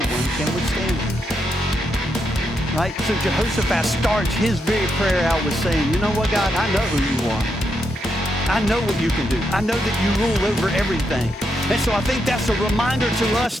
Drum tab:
CC |x---------------|----------------|x---------------|----------------|
RD |--x-x-x-x-x-x-x-|x-x-x-x-x-x-x-x-|--x-x-x-x-x-x-x-|x-x-x-x-x-x-x-x-|
SD |----o-------o---|----o-------o---|----o-------o---|----o-------o---|
BD |o-o---o-o-------|o-o---o-o-------|o-o---o-o-------|o-o---o-o--o-o--|

CC |x---------------|----------------|x---------------|----------------|
RD |--x-x-x-x-x-x-x-|x-x-x-x-x-x-x-x-|--x-x-x-x-x-x-x-|x-x-x-x-x-x-----|
SD |----o-------o---|----o-------o---|----o-------o---|----o-------oooo|
BD |o-o---o-o-------|o-o---o-o-------|o-o---o-o-------|o-o---o-o-------|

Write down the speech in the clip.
one can withstand you. Right? So Jehoshaphat starts his very prayer out with saying, You know what, God? I know who you are. I know what you can do. I know that you rule over everything. And so I think that's a reminder to us